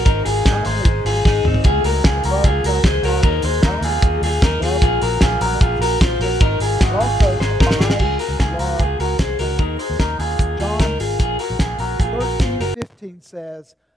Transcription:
<<
  \new Staff \with { instrumentName = "Clean electric guitar" } { \time 4/4 \key des \major \tempo 4 = 151 <ees' bes'>8 <f' aes'>8 <ees' aes'>8 <aes' c''>4 <f' aes'>8 <ees' aes'>8 <c' ees'>8 | <f' aes'>8 <ges' bes'>8 <f' aes'>8 <ges' bes'>8 <f' aes'>8 <ges' bes'>8 <aes' c''>8 <ges' bes'>8 | <ees' bes'>8 <aes' c''>8 <ees' bes'>8 <f' aes'>4 <f' aes'>8 <ees' bes'>8 <f' aes'>8 | <f' aes'>8 <ges' bes'>8 <f' aes'>8 <ges' bes'>8 <f' aes'>8 <ges' bes'>8 <f' c''>8 <ges' bes'>8 |
<ees' bes'>8 <f' aes'>8 <ees' ges'>8 <f' aes'>4 <aes' c''>8 <ees' bes'>8 <f' aes'>8 | <f' aes'>8 <ges' bes'>8 <f' aes'>8 <ges' bes'>8 <f' aes'>8 <ges' bes'>8 <aes' c''>8 <ges' bes'>8 | <ees' bes'>8 <aes' c''>8 <ees' bes'>8 <f' aes'>4 <f' aes'>8 <ees' bes'>8 <f' aes'>8 | <f' aes'>8 <ges' bes'>8 <f' aes'>8 <ges' bes'>8 <f' aes'>8 <ges' bes'>8 <f' c''>8 <ges' bes'>8 | }
  \new Staff \with { instrumentName = "Fingered electric bass" } { \clef bass \time 4/4 \key des \major aes,,8 aes,,8 aes,,8 aes,,8 aes,,8 aes,,8 aes,,8 aes,,8 | des,8 des,8 des,8 des,8 des,8 des,8 des,8 des,8 | ees,8 ees,8 ees,8 ees,8 ees,8 ees,8 ees,8 ees,8 | bes,,8 bes,,8 bes,,8 bes,,8 bes,,8 bes,,8 bes,,8 bes,,8 |
aes,,8 aes,,8 aes,,8 aes,,8 aes,,8 aes,,8 aes,,8 aes,,8 | des,8 r16 des,16 des,8 des,8 des,8 des,8 r8 des,8 | ees,8 r16 ees,16 ees,8 ees,8 ees,8 ees,8 des,8 aes,,8 | bes,,8 r16 bes,,16 bes,,8 bes,,8 bes,,8 bes,,8 aes,,8 ges,,8 | }
  \new DrumStaff \with { instrumentName = "Drums" } \drummode { \time 4/4 <hhp bd cymr>8 hho8 <hhp bd cymr sn>8 hho8 <hhp bd cymr>8 hho8 <bd sn>8 toml16 tomfh16 | <hhp bd cymr>8 hho8 <hhp bd cymr sn>8 hho8 <hhp bd cymr>8 hho8 <hhp bd cymr sn>8 hho8 | <hhp bd cymr>8 hho8 <hhp bd cymr sn>8 hho8 <hhp bd cymr>8 hho8 <hhp bd cymr sn>8 hho8 | <hhp bd cymr>8 hho8 <hhp bd cymr sn>8 hho8 <hhp bd cymr>8 hho8 <hhp bd cymr sn>8 hho8 |
<hhp bd cymr>8 hho8 <hhp bd cymr sn>8 hho8 <bd sn>8 sn8 <bd sn>16 sn16 sn16 sn16 | <cymc bd>8 hho8 <hh bd sn>8 hho8 <hh bd>8 hho8 <hh bd sn>8 hho8 | <hh bd>8 hho8 <hh bd sn>8 hho8 <hh bd>8 hho8 <hh bd sn>8 hho8 | <hh bd>8 hho8 <hh bd sn>8 hho8 <hh bd>8 hho8 <hh bd sn>8 hho8 | }
>>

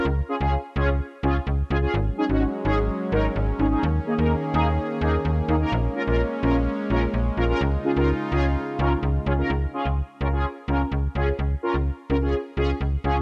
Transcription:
<<
  \new Staff \with { instrumentName = "Analog polysynth" } { \time 4/4 \key des \major \tempo 4 = 127 r8 <des' f' aes'>16 <des' f' aes'>16 r8 <des' f' aes'>16 r8. <des' f' aes'>16 r8. <des' f' aes'>16 <des' f' aes'>16 | r8 <des' ees' aes'>16 <des' ees' ges'>16 r8 <des' ees' aes'>16 r8. <des' ees' bes'>16 r8. <des' ees' aes'>16 <des' ees' aes'>16 | r8 <bes ees' aes'>16 <bes ees' bes'>16 r8 <bes ees' aes'>16 r8. <bes ees' aes'>16 r8. <bes ees' aes'>16 <bes ees' bes'>16 | r8 <des' f' bes'>16 <des' f' bes'>16 r8 <des' f' bes'>16 r8. <des' f' bes'>16 r8. <des' f' bes'>16 <des' f' bes'>16 |
r8 <des' f' aes'>16 <des' f' bes'>16 r8 <des' f' aes'>16 r8. <des' f' bes'>16 r8. <des' f' aes'>16 <des' f' bes'>16 | r8 <des' f' aes'>16 r8. <des' f' bes'>16 <des' f' aes'>16 r8 <des' f' bes'>16 r8. <des' f' aes'>16 r16 | r8 <des' f' bes'>16 r8. <des' f' bes'>16 <des' f' aes'>16 r8 <des' f' aes'>16 r8. <des' f' aes'>16 r16 | }
  \new Staff \with { instrumentName = "Analog synth pad" } { \time 4/4 \key des \major << { r1 | <aes des'>1 | <ees aes'>1 | des'1 |
<des ees' f'>1 | r1 | r1 | } \\ { r1 | ges1 | bes1 | aes1~ |
aes1 | r1 | r1 | } >> }
  \new Staff \with { instrumentName = "FM bass" } { \clef bass \time 4/4 \key des \major des,8 r16 des,8 r16 des,8. r16 des,8 des,8 des,8 | aes,,8 r16 aes,,8 r16 aes,,8. r16 aes,,8 aes,,8 aes,,8 | ees,8 r16 ees,8 r16 ees,8. r16 ees,8 ees,8 ees,8 | bes,,8 r16 bes,,8 r16 bes,,8. r16 bes,,8 bes,,8 bes,,8 |
des,8 r16 des,8 r16 des,8. r16 des,8 des,8 des,8 | des,8 r16 des,8 r16 des,8. r16 des,8 des,8 des,8 | des,8 r16 des,8 r16 des,8. r16 des,8 des,8 des,8 | }
>>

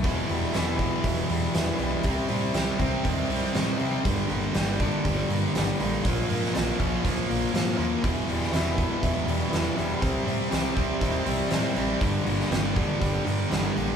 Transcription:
<<
  \new Staff \with { instrumentName = "Clean electric guitar" } { \clef bass \time 4/4 \key c \lydian \tempo 4 = 120 e,8 g8 e'8 b8 e8 g8 e8 g8 | c8 g8 g'8 c'8 ees8 g8 ees8 g8 | g,8 bes8 g'8 d'8 g8 bes8 g8 bes8 | ais,8 ais8 eis'8 cis'8 eis8 ais8 eis8 ais8 |
e,8 g8 e'8 b8 e8 g8 e8 g8 | c8 g8 g'8 c'8 ees8 g8 ees8 g8 | g,8 bes8 g'8 d'8 g8 bes8 g8 bes8 | }
  \new Staff \with { instrumentName = "Distorted electric guitar" } { \clef bass \time 4/4 \key c \lydian <e, b, e>8 <e, b, e>8 <e, b, e>8 <e, b, e>8 <e, b, e>8 <e, b, e>8 <e, b, e>8 <e, b, e>8 | <c g c'>8 <c g c'>8 <c g c'>8 <c g c'>8 <c g c'>8 <c g c'>8 <c g c'>8 <c g c'>8 | <g, d g>8 <g, d g>8 <g, d g>8 <g, d g>8 <g, d g>8 <g, d g>8 <g, d g>8 <g, d g>8 | <ais, eis ais>8 <ais, eis ais>8 <ais, eis ais>8 <ais, eis ais>8 <ais, eis ais>8 <ais, eis ais>8 <ais, eis ais>8 <ais, eis ais>8 |
<e, b, e>8 <e, b, e>8 <e, b, e>8 <e, b, e>8 <e, b, e>8 <e, b, e>8 <e, b, e>8 <e, b, e>8 | <c g c'>8 <c g c'>8 <c g c'>8 <c g c'>8 <c g c'>8 <c g c'>8 <c g c'>8 <c g c'>8 | <g, d g>8 <g, d g>8 <g, d g>8 <g, d g>8 <g, d g>8 <g, d g>8 <g, d g>8 <g, d g>8 | }
  \new Staff \with { instrumentName = "Distorted electric guitar" } { \clef bass \time 4/4 \key c \lydian <e, b, e>8 <e, b, e>8 <e, b, e>8 <e, b, e>8 <e, b, e>8 <e, b, e>8 <e, b, e>8 <e, b, e>8 | <c g c'>8 <c g c'>8 <c g c'>8 <c g c'>8 <c g c'>8 <c g c'>8 <c g c'>8 <c g c'>8 | <g, d g>8 <g, d g>8 <g, d g>8 <g, d g>8 <g, d g>8 <g, d g>8 <g, d g>8 <g, d g>8 | <ais, eis ais>8 <ais, eis ais>8 <ais, eis ais>8 <ais, eis ais>8 <ais, eis ais>8 <ais, eis ais>8 <ais, eis ais>8 <ais, eis ais>8 |
<e, b, e>8 <e, b, e>8 <e, b, e>8 <e, b, e>8 <e, b, e>8 <e, b, e>8 <e, b, e>8 <e, b, e>8 | <c g c'>8 <c g c'>8 <c g c'>8 <c g c'>8 <c g c'>8 <c g c'>8 <c g c'>8 <c g c'>8 | <g, d g>8 <g, d g>8 <g, d g>8 <g, d g>8 <g, d g>8 <g, d g>8 <g, d g>8 <g, d g>8 | }
  \new Staff \with { instrumentName = "Fingered electric bass" } { \clef bass \time 4/4 \key c \lydian r8 e,,8 e,,4 e,,8 e,8 e,,8 b,,8 | c,8 a,8 c,8 c,8 ees,8 c,8 a,8 c8 | g,,8 g,,8 g,,4 g,,8 g,8 g,,8 a,,8 | ais,,8 gis,8 ais,,8 ais,,8 cis,8 ais,,8 gis,8 dis,8 |
e,,8 e,,8 e,,4 e,,8 e,8 e,,8 e,,8 | c,8 a,8 c,8 c,8 ees,8 c,8 a,8 a,,8 | g,,8 g,,8 g,,4 g,,8 g,8 g,,8 a,,8 | }
  \new DrumStaff \with { instrumentName = "Drums" } \drummode { \time 4/4 <hho bd>8 hho8 <hho sn>8 <hho bd>8 <hho bd>8 hho8 <hho sn>8 hho8 | <hho bd>8 hho8 <hho sn>8 <hho bd>8 <hho bd>8 hho8 <hho sn>8 hho8 | <hho bd>8 hho8 <hho sn>8 <hho bd>8 <hho bd>8 hho8 <hho sn>8 hho8 | <hho bd>8 hho16 sn16 <hho sn>8 <hho bd>8 <hho bd>8 hho8 <hho sn>8 hho8 |
<hho bd>8 hho16 sn16 <hho sn>8 <hho bd>8 <hho bd>8 hho8 <hho sn>8 hho8 | <hho bd>8 hho8 <hho sn>8 <hho bd>8 <hho bd>8 hho8 <hho sn>8 hho8 | <hho bd>8 hho16 sn16 <hho sn>8 <hho bd>8 <hho bd>8 hho8 <hho sn>8 hho8 | }
>>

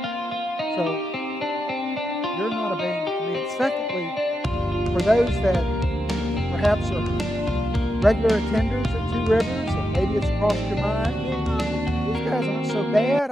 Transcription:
<<
  \new Staff \with { instrumentName = "Clean electric guitar" } { \time 4/4 \key g \minor \tempo 4 = 109 f'8 f'8 ees'8 g'8 c'8 d'8 c'8 d'8 | f'8 f'8 ees'8 g'8 c'8 d'8 c'8 d'8 | f'8 f'8 d'8 f'8 bes8 c'8 bes8 c'8 | f'8 f'8 d'8 f'8 bes8 c'8 bes8 c'8 |
f'8 f'8 ees'8 g'8 c'8 d'8 c'8 d'8 | fis'8 fis'8 d'8 fis'8 bes8 c'8 bes8 c'8 | }
  \new Staff \with { instrumentName = "Tonewheel organ" } { \time 4/4 \key g \minor << { r1 | r1 | <f g'>1~ | <f g'>1~ |
<f g'>1 | <ees fis'>1 | } \\ { r1 | r1 | <bes d'>1~ | <bes d'>1 |
<a ees'>1 | <bes c'>1 | } >> }
  \new Staff \with { instrumentName = "Picked electric bass" } { \clef bass \time 4/4 \key g \minor r1 | r1 | g,,4. c,4 d,4 f,,8 | g,,4. c,4 d,4 g,,8 |
f,,4. g,,4 a,,4 c,8 | d,4. ees,8 r2 | }
  \new DrumStaff \with { instrumentName = "Drums" } \drummode { \time 4/4 r4 r4 r4 r4 | r4 r4 r4 r4 | <bd tomfh>8. tomfh16 sn8 tomfh8 <bd tomfh>8 bd8 sn4 | tomfh8. tomfh16 sn8 tomfh8 <bd tomfh>8 bd8 sn8 bd8 |
<bd tomfh>8. tomfh16 sn8 tomfh8 <bd tomfh>8 bd8 sn4 | tomfh8. tomfh16 sn8 tomfh8 r4 r4 | }
>>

